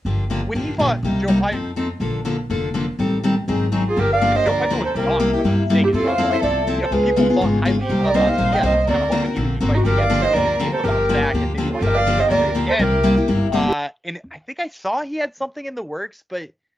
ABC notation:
X:1
M:4/4
L:1/8
Q:"Swing" 1/4=245
K:Gm
V:1 name="Clarinet"
z8 | z8 | z8 | z6 z _A |
B f2 e d2 z c | B4 z3 G | A f2 =e d2 z c | =B4 z3 c- |
c d e f2 g e2 | d3 z4 ^F | B f2 e d2 z c | B4 z3 A |
B f2 e d2 z c | B4 z3 G |]
V:2 name="Violin"
z8 | z8 | z8 | z6 z F |
G d2 c B2 z A | G4 z3 =E | F c2 c A2 z A | ^G4 z3 =G- |
G B c c2 e c2 | ^A3 z4 E | G d2 c B2 z A | G4 z3 F |
G d2 c B2 z A | G4 z3 =E |]
V:3 name="Steel-string acoustic guitar"
[D,F,B,DG] z [D,F,B,DG] z [D,F,B,DG] z [D,F,B,DG] z | [C,G,B,EG] z [C,G,B,EG] z [F,CEA] z [F,CEA] z | [D,F,B,DA] z [D,F,B,DA] z [D,F,B,DA] z [D,F,B,DA] z | [E,G,CGA] z [E,G,CGA] z [E,_G,CE_A] z [E,G,CEA] z |
[D,F,B,DG] z [D,F,B,DG] [B,DG] [D,F,B,DG] z [D,F,B,DG] z | [C,G,B,=EG] z [C,G,B,EG] [B,EG] [C,G,B,EG] z [C,G,B,EG] z | [F,C=EA] z [F,CEA] [CEA] [F,CEA] z [F,CEA] z | [^C,^G,=B,^E^G] z [C,G,B,EG] [B,EG] [C,G,B,EG] z [C,G,B,EG] z |
[C,G,B,EG] z [C,G,B,EG] [B,EG] [C,G,B,EG] z [C,G,B,EG] z | [D,^A,C^F^A] z [D,A,CFA] [CFA] [D,A,CFA] z [D,A,CFA] z | [D,F,B,DG] z [D,F,B,DG] [B,DG] [D,F,B,DG] z [D,F,B,DG] z | [D,F,B,DG] z [D,F,B,DG] [B,D] [D,F,B,DG] z [D,F,B,DG] z |
[D,F,B,DG] z [D,F,B,DG] [B,DG] [D,F,B,DG] z [D,F,B,DG] z | [C,G,B,=EG] z [C,G,B,EG] [B,EG] [C,G,B,EG] z [C,G,B,EG] z |]
V:4 name="Upright bass" clef=bass
G,,,4 A,,,2 B,,,2 | C,,4 F,,4 | B,,,4 F,,,4 | A,,,4 _A,,,4 |
G,,,4 D,,4 | C,,4 G,,4 | F,,4 C,,4 | ^C,,4 ^G,,,4 |
C,,4 B,,,2 C,,2 | D,,4 ^A,,,2 _A,,,2 | G,,,4 D,,4 | G,,,4 D,,4 |
G,,,4 D,,4 | C,,4 G,,,4 |]